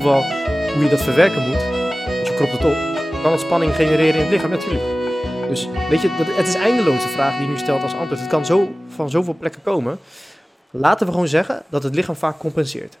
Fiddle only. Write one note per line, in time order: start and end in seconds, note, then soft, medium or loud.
0.00 0.13 F#5 loud
0.13 0.33 F#5 loud
0.31 0.47 E5 loud
0.45 0.70 D#5 loud
0.69 0.86 C#5 loud
0.85 1.02 D#5 loud
1.01 1.54 E5 loud
1.53 1.71 D#5 loud
1.72 1.93 E5 medium
1.92 2.07 F#5 loud
2.08 2.26 D#5 medium
2.28 2.45 D#5 medium
2.43 2.53 F#5 loud
2.53 2.62 F#5 medium
2.61 2.95 E5 loud
2.95 3.11 D#5 medium
3.12 3.69 C#5 medium
3.68 3.88 D#5 loud
3.87 4.05 E5 loud
4.04 4.21 F#5 loud
4.20 4.56 D#5 loud
4.55 4.72 C#5 loud
4.71 5.44 B4 loud
5.76 8.63 F#4 loud